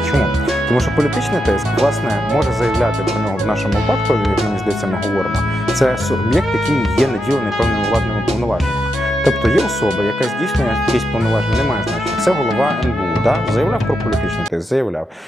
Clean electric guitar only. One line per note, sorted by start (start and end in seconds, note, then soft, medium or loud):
0.00 0.87 C#3 medium
0.00 0.46 G#3 medium
0.00 0.14 B3 medium
0.00 1.77 E4 medium
0.15 0.87 B3 medium
0.47 1.14 G#3 medium
0.79 1.10 A2 medium
1.11 3.71 A2 medium
1.44 1.64 B3 medium
1.64 2.09 C#4 soft
1.77 3.73 E4 medium
2.10 2.75 C#4 medium
2.75 3.40 C#4 medium
3.08 4.70 G#3 medium
3.40 5.02 C#4 medium
3.73 6.32 A2 medium
3.73 4.37 E4 medium
4.38 6.32 E4 medium
4.70 5.34 G#3 medium
5.03 5.66 C#4 medium
5.35 5.99 G#3 medium
5.67 6.40 C#4 medium
6.00 6.64 G#3 medium
6.32 8.68 G#2 medium
6.32 6.96 D#4 medium
6.64 7.29 F#3 medium
6.97 8.68 D#4 medium
7.30 7.95 F#3 medium
7.63 8.26 C4 medium
7.96 8.68 F#3 medium
8.28 8.68 C4 medium
8.60 8.92 C#3 medium
8.93 11.28 C#3 medium
8.93 9.58 E4 medium
9.25 9.90 G#3 medium
9.58 11.52 E4 medium
9.90 10.54 G#3 medium
10.23 10.87 B3 medium
10.55 11.55 G#3 medium
10.88 11.28 B3 medium
11.19 11.51 A2 medium
11.52 14.11 A2 medium
11.52 12.17 E4 medium
12.18 14.48 E4 medium
12.82 13.47 C#4 medium
13.47 14.45 C#4 medium
13.80 14.48 G#3 medium
14.12 14.48 A2 medium
14.45 14.48 C#4 medium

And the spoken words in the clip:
Чому? Тому що політичний тиск, власне, може заявляти про нього в нашому випадку, як мені здається, ми говоримо. Це суб'єкт, який є наділений певними владними повноваженнями. Тобто є особа, яка здійснює якісь повноваження, немає значення. Це голова НБУ, да? заявляв про політичний тиск, заявляв.